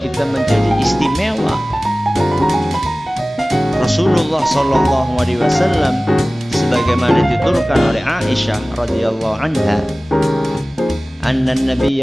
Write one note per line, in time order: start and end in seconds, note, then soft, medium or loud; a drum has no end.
0.00 0.13 D#2 medium
0.04 0.15 F#4 medium
0.14 0.27 A#1 medium
0.14 0.37 A#4 medium
0.14 hi-hat pedal medium
0.14 ride medium
0.25 0.36 G#1 medium
0.36 0.46 F#1 medium
0.36 0.48 D#5 loud
0.36 ride soft
0.47 0.80 G#1 loud
0.47 0.99 F3 medium
0.47 1.00 A#3 medium
0.47 1.00 D#4 medium
0.47 1.00 G#4 medium
0.47 0.70 F5 medium
0.47 hi-hat pedal medium
0.47 ride medium
0.71 0.82 G5 loud
0.80 1.14 B1 medium
0.80 1.02 C#3 medium
0.80 1.02 F#3 medium
0.80 1.02 B3 medium
0.80 1.02 F4 medium
0.80 ride medium
0.85 1.04 G#5 medium
1.01 1.03 A#5 medium
1.01 1.12 B5 loud
1.01 snare soft
1.14 1.35 D#2 medium
1.14 hi-hat pedal medium
1.14 ride medium
1.37 1.48 D#3 medium
1.37 1.48 G#3 medium
1.37 1.48 C#4 medium
1.37 1.49 F#4 medium
1.37 ride soft
1.48 1.81 A#2 loud
1.48 1.72 B5 loud
1.48 ride medium
1.70 1.83 A5 loud
1.70 kick medium
1.82 2.15 G#2 medium
1.82 2.05 A#5 loud
1.82 ride medium
2.06 2.16 G#5 loud
2.15 2.48 F#2 loud
2.15 2.36 D3 medium
2.15 2.36 G3 medium
2.15 2.36 C4 medium
2.15 2.36 F4 medium
2.15 hi-hat pedal medium
2.15 ride medium
2.20 2.29 A#5 medium
2.32 2.40 B5 loud
2.37 2.68 D#3 medium
2.37 2.68 G#3 medium
2.37 2.68 C#4 medium
2.37 2.68 F#4 medium
2.37 kick medium
2.37 ride soft
2.42 2.51 A#5 loud
2.48 2.82 F2 loud
2.48 hi-hat pedal medium
2.48 ride medium
2.54 2.73 G#5 medium
2.61 snare soft
2.71 2.84 B5 loud
2.71 snare medium
2.71 ride medium
2.82 3.03 D#2 medium
2.82 3.06 A#5 medium
2.82 ride medium
3.04 3.17 F#5 loud
3.04 muted upright bass stroke soft
3.16 3.37 B1 medium
3.16 3.39 D#5 medium
3.16 ride medium
3.38 3.50 F5 medium
3.38 muted upright bass stroke soft
3.38 snare medium
3.50 3.83 A#1 loud
3.50 3.84 D#3 medium
3.50 3.84 G#3 medium
3.50 3.85 C#4 medium
3.50 3.85 F#4 medium
3.50 3.72 F#5 loud
3.50 hi-hat pedal medium
3.50 ride medium
3.72 4.04 D#5 loud
3.72 kick medium
3.72 ride medium
3.84 4.16 G#1 medium
3.84 ride medium
4.05 4.16 D#3 medium
4.05 4.16 G#3 medium
4.05 4.17 C#4 medium
4.05 4.17 F#4 loud
4.17 4.37 B1 medium
4.17 hi-hat pedal medium
4.17 ride medium
4.39 4.52 A#5 loud
4.39 muted upright bass stroke soft
4.39 snare soft
4.39 ride soft
4.51 4.71 C#2 loud
4.51 snare soft
4.51 hi-hat pedal medium
4.51 ride medium
4.57 4.75 B5 loud
4.73 4.84 D#3 medium
4.73 4.84 G#3 medium
4.73 4.84 C#4 medium
4.73 4.84 F#4 loud
4.73 4.86 A#5 loud
4.73 muted upright bass stroke soft
4.73 kick medium
4.83 5.17 D#2 medium
4.83 ride medium
4.88 5.38 G#5 loud
5.17 5.38 F2 medium
5.17 hi-hat pedal medium
5.17 ride medium
5.40 5.83 D#3 medium
5.40 5.83 G#3 medium
5.40 5.83 C#4 medium
5.40 5.83 F#4 loud
5.40 5.52 F#5 loud
5.40 muted upright bass stroke soft
5.52 5.84 F#2 loud
5.52 5.75 F5 medium
5.52 ride medium
5.73 6.50 F#5 loud
5.73 kick medium
5.73 ride medium
5.85 6.17 G#2 medium
5.85 ride medium
6.07 6.18 D#3 loud
6.07 6.18 G#3 medium
6.07 6.18 C#4 medium
6.07 6.18 F#4 loud
6.18 6.51 A#2 loud
6.18 hi-hat pedal medium
6.18 ride medium
6.41 ride medium
6.51 6.84 F#2 loud
6.51 6.72 D#3 medium
6.51 6.73 G#3 medium
6.51 6.73 C#4 medium
6.51 6.73 F#4 medium
6.51 hi-hat pedal medium
6.51 ride medium
6.74 6.86 C6 loud
6.74 snare medium
6.74 ride medium
6.85 7.18 F2 loud
6.85 7.08 C#6 loud
6.97 snare medium
7.08 7.19 D#3 medium
7.08 7.19 G#3 medium
7.08 7.19 C#4 medium
7.08 7.19 F4 loud
7.08 7.21 A5 loud
7.08 mid tom medium
7.19 7.30 C#2 loud
7.19 floor tom medium
7.23 7.42 F5 medium
7.30 7.41 A1 medium
7.30 floor tom medium
7.40 7.52 F1 medium
7.40 7.41 C5 medium
7.40 floor tom loud
7.44 7.54 C#5 loud
7.53 7.86 B1 loud
7.53 7.80 D#5 medium
7.53 snare medium
7.53 hi-hat pedal medium
7.74 7.85 A#2 loud
7.74 7.85 D#3 medium
7.74 7.86 G#3 medium
7.74 7.86 C#4 medium
7.74 7.86 F4 loud
7.74 kick medium
7.74 crash loud
7.87 8.19 A#1 medium
8.09 ride soft
8.20 8.53 G#1 medium
8.20 8.71 F3 medium
8.20 8.71 A#3 medium
8.20 8.72 D#4 medium
8.20 8.72 G#4 medium
8.20 8.72 C5 medium
8.20 hi-hat pedal medium
8.20 ride medium
8.42 ride soft
8.53 8.86 C2 medium
8.53 hi-hat pedal medium
8.53 ride medium
8.76 ride soft
8.87 9.08 F2 medium
8.87 9.08 G3 medium
8.87 9.08 C4 medium
8.87 9.08 F4 medium
8.87 9.08 A#4 medium
8.87 9.08 C#5 medium
8.87 ride medium
9.10 muted upright bass stroke soft
9.21 9.54 D#2 medium
9.21 ride medium
9.54 9.87 F2 medium
9.54 9.89 G#3 medium
9.54 9.89 C#4 medium
9.54 9.89 G4 medium
9.54 9.89 C5 medium
9.54 9.90 D#5 medium
9.54 hi-hat pedal medium
9.54 ride medium
9.76 kick medium
9.88 10.20 D#2 medium
9.88 ride medium
10.11 10.54 D#3 medium
10.11 10.54 G#3 medium
10.11 10.54 C#4 medium
10.11 10.54 G4 medium
10.11 10.55 A#4 medium
10.21 10.54 C2 medium
10.21 hi-hat pedal medium
10.21 ride medium
10.44 ride medium
10.55 10.76 C#2 medium
10.55 hi-hat pedal soft
10.78 10.88 F3 medium
10.78 10.88 A#3 medium
10.78 10.89 D#4 medium
10.78 10.89 G#4 medium
10.78 10.89 C5 medium
10.78 ride soft
10.89 11.21 D#2 medium
10.89 ride medium
11.22 11.55 C#2 medium
11.22 ride medium
11.45 snare soft
11.56 11.88 C2 loud
11.56 hi-hat pedal soft
11.56 ride medium
11.78 11.88 F3 medium
11.78 11.88 A#3 medium
11.78 11.88 D#4 medium
11.78 11.88 G#4 medium
11.78 11.88 C5 medium
11.78 snare soft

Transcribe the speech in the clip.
kita menjadi istimewa. Rasulullah Shallallahu Alaihi Wasallam sebagaimana dituturkan oleh Aisyah radhiyallahu anha, anna Nabi